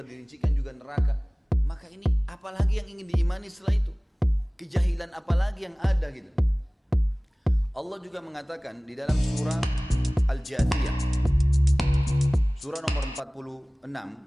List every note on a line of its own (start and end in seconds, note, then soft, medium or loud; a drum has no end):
0.44 kick medium
0.98 kick medium
1.52 kick medium
2.06 kick medium
2.60 kick medium
3.14 kick medium
3.68 kick loud
4.22 kick medium
4.76 kick medium
5.30 kick medium
5.84 kick loud
6.38 kick medium
6.93 kick medium
7.46 kick loud
9.09 9.83 B1 medium
9.09 kick medium
9.09 crash medium
9.09 cabasa soft
9.24 closed hi-hat soft
9.37 cabasa medium
9.51 closed hi-hat medium
9.51 cabasa soft
9.63 finger snap medium
9.63 kick loud
9.63 cabasa soft
9.78 closed hi-hat soft
9.90 10.08 B1 medium
9.90 cabasa medium
10.05 closed hi-hat medium
10.05 cabasa soft
10.17 kick loud
10.17 cabasa soft
10.45 cabasa medium
10.59 11.25 B1 medium
10.59 closed hi-hat medium
10.59 cabasa soft
10.71 finger snap loud
10.71 kick medium
10.71 cabasa soft
10.86 closed hi-hat soft
11.00 cabasa medium
11.13 closed hi-hat medium
11.13 cabasa soft
11.25 11.72 C#2 loud
11.25 kick loud
11.25 cabasa soft
11.40 closed hi-hat soft
11.53 cabasa medium
11.67 closed hi-hat medium
11.67 cabasa soft
11.79 11.97 C#2 medium
11.79 finger snap medium
11.79 kick loud
11.79 cabasa soft
11.94 closed hi-hat soft
12.07 12.24 C#2 medium
12.07 cabasa medium
12.21 closed hi-hat medium
12.21 cabasa soft
12.34 kick loud
12.34 cabasa soft
12.61 cabasa medium
12.75 closed hi-hat medium
12.75 cabasa soft
12.88 finger snap loud
12.88 kick loud
12.88 cabasa soft
13.02 closed hi-hat soft
13.16 cabasa medium